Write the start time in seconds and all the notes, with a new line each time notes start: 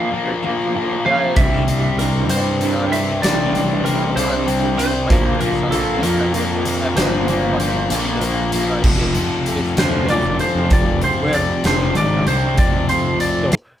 Already playing: A#2 F3 A#3 C4 F4 F5
0.12 A#2 F3 A#3 C4 F4
0.43 A#2 F3 A#3 C4 F4
0.74 A#2 F3 A#3 C4 F4
1.06 A#2 F3 A#3 F5
1.36 C2 C3 E3 G3 C4 D4 E4 E5, kick, closed hi-hat
1.68 C3 E3 G3 C4 D4 E4, closed hi-hat
1.99 C3 E3 G3 C4 D4 E4 A#4, closed hi-hat
2.29 G2 C3 E3 G3 C4 D4 E4 C5, closed hi-hat
2.61 C3 E3 G3 C4 D4 E4, closed hi-hat
2.91 C3 G3 C4 E5, closed hi-hat
3.22 A1 C3 E3 G3 C4 D4 E4 D5, snare, closed hi-hat
3.54 C3 E3 G3 C4 D4 E4, closed hi-hat
3.84 C3 E3 G3 C4 D4 E4 A#4, closed hi-hat
4.15 C2 C3 E3 G3 C4 D4 E4 C5, closed hi-hat
4.46 C3 E3 G3 C4 D4 E4, closed hi-hat
4.77 C3 G3 C4 C5, closed hi-hat
5.09 A#1 A#2 F3 A#3 C4 F4, kick, closed hi-hat
5.40 A#2 F3 A#3 C4 F4 A#4, closed hi-hat
5.71 A#2 F3 A#3 C4 F4 A4, closed hi-hat
6.02 F2 A#2 F3 A#3 C4 F4 A#4, closed hi-hat
6.33 A#2 F3 A#3 C4 F4, closed hi-hat
6.65 A#2 F3 A#3, closed hi-hat
6.96 G1 A#2 F3 A#3 C4 F4 C5, snare, closed hi-hat
7.27 A#2 F3 A#3 C4 F4, closed hi-hat
7.58 A#2 F3 A#3 C4 F4, closed hi-hat
7.90 A#1 A#2 F3 A#3 C4 F4, closed hi-hat
8.20 A#2 F3 A#3 C4 F4, closed hi-hat
8.52 A#2 F3 A#3, closed hi-hat
8.82 F1 F2 C3 F3, kick, crash
9.13 F2 C3 F3, closed hi-hat
9.46 A3, closed hi-hat
9.76 D2 F2 C3 F3 C5, snare, closed hi-hat
10.08 F2 C3 F3 A3 D5, closed hi-hat
10.24 F1
10.39 F2 C3 F3 C4 C5, closed hi-hat
10.55 F2
10.70 F1 F2 C3 F3 D5, kick, closed hi-hat
11.02 F2 C3 F3 C5, closed hi-hat
11.33 A3 D5, closed hi-hat
11.64 F1 F2 C3 F3 C5, snare, closed hi-hat
11.95 G#1 G#2 D#3 G#3 D5, closed hi-hat
12.26 C2 C3 G3 C4 C5, closed hi-hat
12.58 F2 C3 F3 D5, kick, closed hi-hat
12.89 F2 C3 F3 A3 C5, closed hi-hat
13.20 C4 D5, closed hi-hat
13.52 D2, closed hi-hat